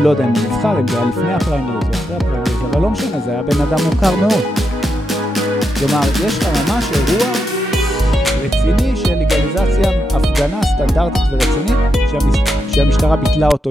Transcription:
Already playing: G#2 G#3 D#4 B4, riser
0.10 B3 D#4 G#4 C#5
0.24 G#5
0.36 B3 D#4 G#4 B4, snare
0.50 B3 D#4 G#4 B4
0.63 D#3
0.76 G#2
0.89 B3 D#4 G#4 B4, snare
1.03 G#5
1.15 F#2 F#3 C#4 D#4 F#4 A#4
1.41 D#6, kick, snare
1.68 F#4
1.81 C#4, kick
1.94 D#3, snare
2.08 F#2
2.20 F#3 C#4 D#4 F#4 A#4, kick
2.34 F#5
2.47 F#4, kick, snare
2.61 C#4
2.73 D#3, kick
2.87 F#2
2.99 snare
3.13 F#5
3.51 G#2 G#3 B3 D#4 G#4 B4 D#6, kick, snare, closed hi-hat
3.78 G#4, snare, closed hi-hat
3.92 B3, kick
4.04 D#3 B3 D#4 G#4 B4, snare, closed hi-hat
4.19 G#2
4.30 B3 D#4 G#4 B4, snare, closed hi-hat
4.45 G#5
4.57 B3 D#4 G#4 B4, kick, snare, closed hi-hat
4.71 B3 D#4 G#4 B4
4.83 D#3, kick, snare, closed hi-hat
4.97 G#2
5.09 B3 D#4 G#4 B4, snare, closed hi-hat
5.24 G#5
5.36 B3 D#4 G#4 B4, snare, closed hi-hat
5.62 B2 F#3 A#4 D#5, kick, snare, closed hi-hat
5.76 snare, closed hi-hat
5.89 A#4, snare, closed hi-hat
6.03 B3, kick, snare
6.15 D#3, snare, closed hi-hat
6.29 B2, snare
6.41 B3 D#4 F#4 A#4, kick, snare, closed hi-hat
6.55 B4, snare
6.68 A#4, kick, snare, closed hi-hat
6.82 B3, snare
6.94 D#3, kick, snare, closed hi-hat
7.08 B2, snare
7.20 snare, closed hi-hat
7.35 B4, snare, closed hi-hat
7.47 open hi-hat
7.73 G#3 B3 D#4 G#4 B4, kick, closed hi-hat, crash
8.00 G#1, closed hi-hat
8.13 C#5, kick
8.26 clap, closed hi-hat
8.52 G#1 D#5, closed hi-hat
8.66 G#3 B3 D#4 G#4 B4
8.78 kick, closed hi-hat
9.05 G#1 D#5, kick, closed hi-hat
9.31 G#3 B3 D#4 G#4 A#4 C#5, clap, closed hi-hat
9.57 F#1 F#3 A#3 C#4 D#4 F#4 A#4, closed hi-hat
9.84 C#5, kick, closed hi-hat
10.10 F#1, closed hi-hat
10.24 D#5, kick
10.36 clap, closed hi-hat
10.63 F#1 F#5, kick, closed hi-hat
10.76 A#3 C#4 D#4 F#4 G#4
10.89 kick, closed hi-hat
11.15 F#1 F#5, kick, closed hi-hat
11.41 A#3 C#4 D#4 F#4 A#4, clap, closed hi-hat
11.67 F#1 A#3 C#4 D#4 F#4 A#4, closed hi-hat
11.93 B2 G#3 B3 D#4 G#4 B4, kick, closed hi-hat
12.20 G#1, closed hi-hat
12.34 C#5, kick
12.47 clap, closed hi-hat
12.73 G#1 D#5, closed hi-hat
12.87 G#3 B3 D#4 G#4 B4
12.99 kick, closed hi-hat
13.25 G#1 D#5, kick, closed hi-hat

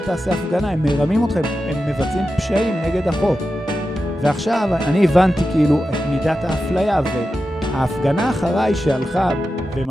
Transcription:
Already playing: E3 G#3 B3 E4 G#4 B4
0.03 closed hi-hat, high conga
0.17 B1
0.30 G#3 B3 E4 G#4 B4 E5, snare, closed hi-hat
0.45 high conga
0.59 D2, kick, closed hi-hat, muted conga, high conga, low conga
0.73 A#1
0.86 A1 A3 C#4 E4 A4, kick, snare, closed hi-hat, muted conga
1.15 E2 A3 C#4 E4 A4, closed hi-hat, muted conga, high conga
1.42 B1 A3 C#4 E4 A4 C#5 E5, snare, closed hi-hat
1.58 high conga
1.72 E5, closed hi-hat, high conga, low conga
1.86 A1
1.98 C#2 A3 C#4 E4 F#4 F#5, kick, snare, closed hi-hat, low conga
2.28 E5, closed hi-hat, high conga
2.42 C#2
2.55 A3 C#4 E4 A4 B4 C#5 E5, snare, closed hi-hat
2.70 high conga
2.84 E2, kick, closed hi-hat
2.98 D#2
3.11 D2 F#3 A3 D4 F#4 A4 D5, kick, snare, closed hi-hat
3.39 A1 A3 D4 F#4 A4 D5, closed hi-hat, high conga
3.68 A1 A3 D4 F#4 A4 D5, snare, closed hi-hat
3.82 high conga
3.95 E2 E3 G#3 B3 E4 G#4, kick, closed hi-hat, high conga, low conga
4.24 snare, closed hi-hat, muted conga, low conga
4.39 snare
4.53 E5, closed hi-hat, high conga
4.67 B1
4.79 G#3 B3 E4 G#4 B4 E5, snare, closed hi-hat
4.95 high conga
5.09 D2 C#5, kick, closed hi-hat
5.23 A#1
5.35 A1 A3 C#4 E4 A4 E5, kick, snare, closed hi-hat, muted conga
5.63 E2 A3 C#4 E4 B4, closed hi-hat, muted conga, high conga
5.92 B1 A3 C#4 E4 A4 C#5 E5, snare, closed hi-hat
6.07 high conga
6.21 closed hi-hat, muted conga, high conga, low conga
6.36 A1
6.48 C#2 A3 C#4 E4 G#4 E5, kick, snare, closed hi-hat, low conga
6.77 closed hi-hat, muted conga, high conga
6.92 C#2
7.05 A3 C#4 E4 F#4 A4 C#5 E5, snare, closed hi-hat
7.20 high conga
7.33 E2 A4, kick, closed hi-hat
7.48 D#2
7.61 D2 F#3 A3 D4 F#4 A4, kick, snare, closed hi-hat
7.89 A1 A3 D4 F#4 A4, closed hi-hat, high conga
8.17 A1 A3 D4 F#4 A4 B4 D5, snare, closed hi-hat
8.33 high conga
8.45 E2 E3 G#3 B3 E4 F#4 G#4 B4, closed hi-hat, high conga, low conga
8.53 G#4
8.74 kick, snare, muted conga, low conga
8.88 snare
9.02 high tom, muted conga, high conga
9.16 B1, high tom
9.29 G#3 B3 E4 G#4 B4 E5, mid tom
9.44 mid tom, high conga
9.58 D2, floor tom, muted conga
9.72 A#1, floor tom

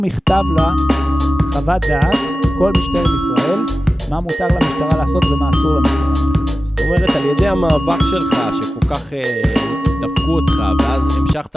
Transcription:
0.27 C#2 C#4, kick, closed hi-hat
0.58 D#4, kick, closed hi-hat
0.78 closed hi-hat
0.89 C#4, snare, closed hi-hat
1.20 closed hi-hat
1.40 C2, kick
1.52 G#1, closed hi-hat
1.82 A#4, closed hi-hat
2.02 G#1, kick
2.12 C#4, snare, closed hi-hat
2.42 D#1, kick, closed hi-hat
2.75 E1 C#4, kick, closed hi-hat
2.94 snare
3.05 E1 E4, kick, closed hi-hat
3.36 C#4, snare, closed hi-hat
3.68 F#1, closed hi-hat
3.87 kick
4.00 closed hi-hat
4.29 A#4, closed hi-hat
4.50 F1, kick
4.61 C#4, snare, closed hi-hat
4.90 C2, kick, closed hi-hat
5.22 C#2 C#4, kick, closed hi-hat
5.53 D#4, kick, closed hi-hat
5.84 C#4, snare, closed hi-hat
6.15 closed hi-hat
6.35 C2, kick
6.47 G#1, closed hi-hat
6.78 A#4, closed hi-hat
6.97 G#1, kick
7.07 C#4, snare, closed hi-hat
7.37 D#1, kick, closed hi-hat
7.70 C#4, kick, closed hi-hat
7.89 snare
8.00 E4, kick, closed hi-hat
8.20 closed hi-hat
8.31 C#4, snare, closed hi-hat
8.63 closed hi-hat
8.82 kick
8.94 closed hi-hat
9.24 A#4, closed hi-hat
9.43 kick, snare
9.56 C#4, snare, closed hi-hat
9.85 kick, closed hi-hat
10.16 C#2 C#4, kick, closed hi-hat
10.48 D#4, kick, closed hi-hat
10.79 C#4, snare, closed hi-hat
11.10 closed hi-hat
11.29 C2, kick

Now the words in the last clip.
מכתב לחוות דעת לכל משטרת ישראל, מה מותר למשטרה לעשות ומה אסור למשטרה לעשות. זאת אומרת, על ידי המאבק שלך, שכל כך אה, דפקו אותך, ואז המשכת